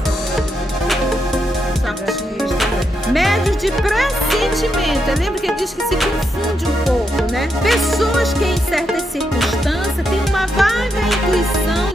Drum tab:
CC |x---------------|----------------|----------------|----------------|
RD |----------------|----------------|----------------|----------------|
HH |x-x-x-x-x-x-x-o-|x-x-x-x-x-x-x-o-|x-x-x-x-x-x-x-o-|x-x-x-x-x-x-x-o-|
CP |--------x-------|--------x-------|--------x-------|--------x-------|
SD |---r------r-----|---r-----r------|---r------r-----|---r-----r------|
BD |o--o------------|o---------o-----|o--o------------|o---------o-----|

CC |----------------|----------------|----------------|
RD |x-------x-------|x-------x-------|x-------x-------|
HH |x-x-x-x-x-x-x-o-|x-x-x-x-x-x-x-o-|x-x-x-x-x-x-x-o-|
CP |--------x-------|--------x-------|--------x-------|
SD |---r------r-----|---r-----r------|---r------r-----|
BD |o--o------------|o---------o-----|o--o------------|